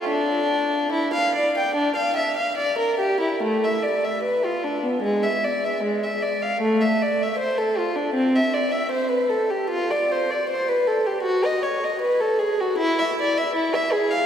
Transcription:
0.09 0.91 D4 medium
0.92 1.13 E4 medium
1.13 1.34 F5 medium
1.35 1.55 D5 medium
1.57 1.76 G5 medium
1.75 1.95 D4 medium
1.96 2.15 F5 medium
2.16 2.36 E5 medium
2.36 2.56 F5 soft
2.57 2.77 D5 medium
2.78 2.99 A#4 medium
2.99 3.21 G4 medium
3.20 3.42 E4 soft
3.43 3.63 A3 medium
3.64 3.84 E5 soft
3.83 4.04 D5 soft
4.04 4.24 E5 soft
4.23 4.43 B4 medium
4.44 4.64 F4 soft
4.63 4.83 D4 soft
4.83 5.03 B3 soft
5.02 5.22 G#3 medium
5.23 5.43 E5 soft
5.44 5.63 D5 soft
5.64 5.83 E5 soft
5.83 6.02 G#3 soft
6.03 6.22 E5 soft
6.22 6.42 D5 soft
6.42 6.61 F5 soft
6.61 6.80 A3 medium
6.81 7.00 E5 soft
7.02 7.20 D5 soft
7.22 7.40 E5 soft
7.38 7.58 C5 medium
7.58 7.77 A4 soft
7.78 7.97 F4 soft
7.95 8.15 D4 soft
8.14 8.33 C4 medium
8.35 8.54 E5 soft
8.54 8.73 D5 soft
8.71 8.91 E5 soft
8.91 9.10 C5 medium
9.08 9.29 B4 soft
9.29 9.49 A4 soft
9.50 9.70 G4 soft
9.70 9.90 F4 medium
9.90 10.10 D5 medium
10.11 10.30 C5 soft
10.30 10.49 D5 soft
10.49 10.68 C5 medium
10.68 10.87 B4 medium
10.87 11.06 A4 soft
11.06 11.25 G4 soft
11.22 11.42 F#4 medium
11.45 11.63 D#5 medium
11.63 11.82 C#5 soft
11.84 12.02 D#5 soft
12.01 12.20 B4 medium
12.20 12.40 A4 soft
12.39 12.58 G#4 medium
12.60 12.79 F#4 soft
12.78 12.97 E4 medium
12.99 13.17 E5 medium
13.21 13.37 D5 medium
13.37 13.55 E5 medium
13.55 13.72 E4 medium
13.74 13.92 E5 medium
13.92 14.10 G#4 medium
14.11 14.25 F5 medium

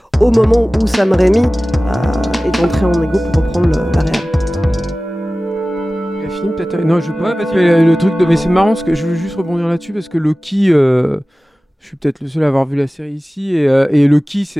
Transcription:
0.14 0.35 B1 loud
0.14 3.31 A3 medium
0.14 3.31 D4 medium
0.14 4.90 B4 medium
0.14 kick loud
0.14 closed hi-hat loud
0.34 0.43 B2 loud
0.34 closed hi-hat medium
0.44 0.73 B1 loud
0.44 kick loud
0.54 closed hi-hat medium
0.74 0.93 B1 loud
0.74 kick medium
0.74 closed hi-hat medium
0.80 closed hi-hat medium
0.87 closed hi-hat medium
0.94 finger snap loud
0.94 snare loud
0.94 closed hi-hat medium
1.14 1.35 B1 loud
1.14 kick medium
1.14 closed hi-hat soft
1.20 closed hi-hat medium
1.27 closed hi-hat medium
1.34 1.43 F#2 loud
1.34 closed hi-hat medium
1.44 1.73 B1 loud
1.44 kick loud
1.54 closed hi-hat medium
1.59 closed hi-hat medium
1.64 closed hi-hat medium
1.69 closed hi-hat soft
1.74 1.95 B1 loud
1.74 kick loud
1.74 closed hi-hat loud
1.94 2.03 B2 loud
1.94 closed hi-hat medium
2.04 2.71 B1 loud
2.04 kick loud
2.14 closed hi-hat medium
2.24 closed hi-hat medium
2.34 finger snap medium
2.34 snare loud
2.34 closed hi-hat medium
2.54 finger snap medium
2.54 snare loud
2.54 closed hi-hat medium
2.64 cross-stick loud
2.73 3.31 B1 loud
2.73 kick loud
2.73 closed hi-hat medium
2.94 closed hi-hat medium
3.14 open hi-hat medium
3.34 3.55 G1 loud
3.34 6.51 G3 medium
3.34 4.92 E4 medium
3.34 kick loud
3.34 closed hi-hat loud
3.54 3.63 G2 loud
3.54 closed hi-hat medium
3.64 3.85 G1 loud
3.64 kick medium
3.74 closed hi-hat medium
3.84 3.93 D2 loud
3.94 4.13 G1 loud
3.94 kick medium
3.94 closed hi-hat medium
4.00 closed hi-hat medium
4.07 closed hi-hat medium
4.14 finger snap loud
4.14 snare loud
4.14 closed hi-hat medium
4.34 4.55 G1 loud
4.34 kick medium
4.34 closed hi-hat soft
4.40 closed hi-hat medium
4.47 closed hi-hat medium
4.54 4.63 G2 loud
4.54 closed hi-hat medium
4.64 4.93 G1 loud
4.64 kick loud
4.74 closed hi-hat medium
4.79 closed hi-hat medium
4.84 closed hi-hat medium
4.89 closed hi-hat soft
4.94 6.52 D4 medium
4.94 6.52 A4 medium
6.54 10.50 A3 medium
6.54 10.50 D4 medium
6.54 10.50 B4 medium

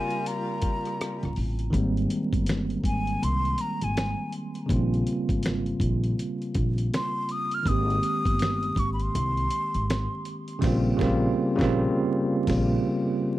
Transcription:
0.00 1.68 C#3 medium
0.00 1.32 G3 medium
0.00 1.69 G3 medium
0.00 1.70 A#3 soft
0.00 1.71 C4 soft
0.00 1.32 F4 medium
0.00 1.72 F4 medium
0.00 1.32 A#4 medium
0.00 0.29 G#5 medium
0.10 closed hi-hat soft
0.26 1.37 A#5 medium
0.26 closed hi-hat medium
0.62 kick medium
0.62 closed hi-hat medium
0.85 cross-stick soft
0.85 closed hi-hat soft
1.01 cross-stick loud
1.01 closed hi-hat medium
1.23 1.34 C#2 medium
1.23 cross-stick soft
1.23 closed hi-hat soft
1.36 1.67 A1 medium
1.36 open hi-hat soft
1.59 closed hi-hat soft
1.70 2.04 G#1 loud
1.70 4.64 D#3 medium
1.70 4.65 G#3 medium
1.70 4.66 A#3 medium
1.70 kick medium
1.70 closed hi-hat medium
1.76 4.67 G3 medium
1.76 4.67 C4 medium
1.97 closed hi-hat soft
2.10 closed hi-hat medium
2.33 2.75 G1 medium
2.33 kick loud
2.33 closed hi-hat soft
2.46 finger snap medium
2.46 snare loud
2.46 closed hi-hat medium
2.70 closed hi-hat soft
2.84 3.15 G#1 medium
2.84 3.25 G#5 medium
2.84 kick medium
2.84 closed hi-hat medium
3.07 closed hi-hat soft
3.22 3.52 C2 medium
3.22 3.62 C6 loud
3.22 closed hi-hat medium
3.45 closed hi-hat soft
3.58 3.85 A#5 medium
3.58 closed hi-hat medium
3.81 4.12 G#1 medium
3.81 4.34 G#5 medium
3.81 closed hi-hat soft
3.97 finger snap medium
3.97 snare loud
3.97 closed hi-hat medium
4.32 closed hi-hat soft
4.55 closed hi-hat soft
4.66 5.00 A#1 loud
4.66 7.60 C#3 medium
4.66 7.61 G3 medium
4.66 kick loud
4.70 7.62 A#3 medium
4.70 7.63 C4 medium
4.70 7.64 F4 medium
4.70 closed hi-hat medium
4.94 closed hi-hat soft
5.07 closed hi-hat medium
5.29 5.71 G#1 medium
5.29 kick loud
5.29 closed hi-hat soft
5.43 finger snap loud
5.43 snare loud
5.43 closed hi-hat medium
5.66 closed hi-hat soft
5.80 6.11 A#1 medium
5.80 kick medium
5.80 closed hi-hat medium
6.04 closed hi-hat soft
6.19 closed hi-hat medium
6.42 closed hi-hat soft
6.54 6.86 A#1 medium
6.54 kick medium
6.54 closed hi-hat medium
6.78 closed hi-hat soft
6.94 7.33 C6 medium
6.94 finger snap medium
6.94 snare loud
6.94 closed hi-hat medium
7.29 7.56 D#6 medium
7.29 closed hi-hat medium
7.51 7.70 F6 loud
7.51 closed hi-hat soft
7.63 7.96 G#1 loud
7.63 10.57 D#3 medium
7.63 10.58 G#3 medium
7.63 kick medium
7.63 closed hi-hat medium
7.67 10.59 A#3 soft
7.67 10.60 C4 medium
7.67 10.61 G4 medium
7.67 8.81 D#6 loud
7.90 closed hi-hat soft
8.03 closed hi-hat medium
8.25 8.68 G1 medium
8.25 kick loud
8.25 closed hi-hat soft
8.39 finger snap medium
8.39 snare loud
8.39 closed hi-hat medium
8.63 closed hi-hat soft
8.76 9.07 G#1 medium
8.76 8.92 C#6 medium
8.76 kick medium
8.76 closed hi-hat medium
8.93 9.04 B5 medium
9.00 10.26 C6 medium
9.00 closed hi-hat soft
9.15 9.45 C2 medium
9.15 closed hi-hat medium
9.37 closed hi-hat soft
9.50 closed hi-hat medium
9.74 10.05 G#1 medium
9.74 closed hi-hat soft
9.90 finger snap medium
9.90 snare loud
9.90 closed hi-hat medium
10.25 closed hi-hat medium
10.48 closed hi-hat soft
10.59 10.89 A#1 loud
10.59 10.87 C#3 medium
10.59 10.88 G3 medium
10.59 10.89 A#3 medium
10.59 kick medium
10.59 crash medium
10.64 10.90 C4 medium
10.64 10.92 F4 medium
10.64 snare medium
10.96 11.26 A#1 loud
10.96 11.24 C#3 medium
10.96 11.25 G3 medium
10.96 kick loud
11.01 11.27 A#3 medium
11.01 11.28 C4 medium
11.01 11.29 F4 medium
11.01 snare loud
11.55 11.83 A#1 loud
11.55 11.81 C#3 loud
11.55 11.82 G3 loud
11.55 kick loud
11.60 11.83 A#3 medium
11.60 11.84 C4 loud
11.60 snare loud
11.64 11.85 F4 medium
12.47 12.74 A#1 medium
12.47 kick medium
12.47 snare loud
12.47 crash medium

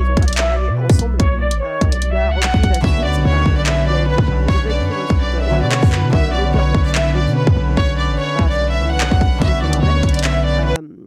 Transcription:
0.00 0.16 B1 loud
0.00 0.26 C#5 medium
0.17 0.70 B1 loud
0.17 kick loud
0.17 closed hi-hat soft
0.22 closed hi-hat medium
0.28 0.37 D5 medium
0.28 closed hi-hat medium
0.33 closed hi-hat medium
0.37 0.56 E5 medium
0.37 clap loud
0.37 closed hi-hat medium
0.58 0.77 D5 medium
0.69 0.88 B2 loud
0.79 0.98 B4 medium
0.90 0.98 F#2 loud
0.90 kick medium
0.90 closed hi-hat medium
0.99 1.19 B1 loud
0.99 closed hi-hat medium
1.20 1.53 B1 loud
1.20 1.39 C#5 loud
1.20 kick loud
1.20 closed hi-hat medium
1.40 1.59 D5 medium
1.51 1.60 A1 loud
1.51 closed hi-hat medium
1.61 1.90 C#5 medium
1.81 2.24 B1 loud
1.81 kick loud
1.81 closed hi-hat soft
1.92 2.11 D5 medium
1.92 closed hi-hat medium
2.02 closed hi-hat medium
2.13 2.32 E5 medium
2.22 2.40 C#2 loud
2.33 2.81 F#5 medium
2.38 2.53 B1 loud
2.43 clap loud
2.43 closed hi-hat medium
2.54 2.63 B1 loud
2.54 kick medium
2.63 2.83 B1 loud
2.63 kick loud
2.63 closed hi-hat medium
2.74 closed hi-hat medium
2.81 3.06 B1 loud
2.81 5.48 D3 medium
2.81 10.76 D3 medium
2.81 5.50 B3 medium
2.81 5.51 C#4 medium
2.81 10.76 C#4 medium
2.81 10.76 B4 medium
2.81 3.03 E5 loud
2.81 kick loud
2.86 5.48 F#4 medium
2.86 5.49 B4 medium
3.05 3.17 D2 loud
3.05 3.24 D5 medium
3.16 3.25 B1 loud
3.25 3.45 D2 loud
3.25 3.55 C#5 medium
3.46 4.15 B1 loud
3.46 kick loud
3.57 3.66 D5 medium
3.66 3.85 E5 medium
3.66 clap loud
3.87 4.06 D5 medium
4.07 4.26 B4 medium
4.18 4.27 D2 loud
4.18 kick medium
4.28 4.48 B1 loud
4.48 4.81 B1 loud
4.48 4.67 C#5 loud
4.48 kick loud
4.69 4.88 D5 medium
4.80 4.89 F#2 loud
4.90 5.19 C#5 medium
5.10 5.64 B1 loud
5.10 kick loud
5.21 5.40 D5 medium
5.42 5.61 E5 medium
5.50 6.09 D3 soft
5.50 6.11 B3 medium
5.50 6.13 C#4 soft
5.50 6.14 F#4 soft
5.50 6.16 B4 medium
5.62 5.82 B2 loud
5.62 5.71 D5 medium
5.72 5.91 C#5 medium
5.72 clap loud
5.83 6.05 F#2 loud
5.83 kick medium
5.92 6.11 B4 medium
5.92 clap medium
6.03 6.12 B2 loud
6.10 6.52 B1 loud
6.10 9.37 D3 medium
6.10 9.37 B3 medium
6.10 9.38 C#4 medium
6.10 6.32 E5 loud
6.10 kick loud
6.15 9.39 F#4 medium
6.15 9.39 B4 medium
6.33 6.52 D5 medium
6.54 6.74 B1 loud
6.54 6.84 C#5 medium
6.75 7.28 B1 loud
6.75 kick loud
6.86 6.94 D5 medium
6.95 7.14 E5 medium
6.95 clap loud
7.16 7.35 D5 medium
7.26 7.46 B2 loud
7.36 7.55 B4 medium
7.47 7.56 F#2 loud
7.47 kick medium
7.57 7.76 B1 loud
7.77 8.10 B1 loud
7.77 7.96 C#5 loud
7.77 kick loud
7.98 8.17 D5 medium
8.09 8.18 A1 loud
8.18 8.48 C#5 medium
8.39 8.81 B1 loud
8.39 kick loud
8.50 8.69 D5 medium
8.70 8.89 E5 medium
8.80 8.97 C#2 loud
8.91 9.39 F#5 medium
8.96 9.11 B1 loud
9.00 clap loud
9.11 9.20 B1 loud
9.11 kick medium
9.21 9.41 B1 loud
9.21 kick loud
9.38 9.64 B1 loud
9.38 10.76 D3 medium
9.38 10.76 B3 medium
9.38 10.76 C#4 medium
9.38 9.61 E5 loud
9.38 kick loud
9.38 closed hi-hat soft
9.43 10.76 F#4 medium
9.43 10.76 B4 medium
9.62 9.75 D2 loud
9.62 9.81 D5 medium
9.73 9.82 B1 loud
9.73 closed hi-hat medium
9.83 10.02 D2 loud
9.83 10.12 C#5 medium
10.03 10.73 B1 loud
10.03 kick loud
10.03 closed hi-hat soft
10.09 closed hi-hat medium
10.14 10.23 D5 medium
10.14 closed hi-hat medium
10.19 closed hi-hat medium
10.24 10.43 E5 medium
10.24 clap loud
10.24 closed hi-hat medium
10.44 10.63 D5 medium
10.65 10.76 B4 medium

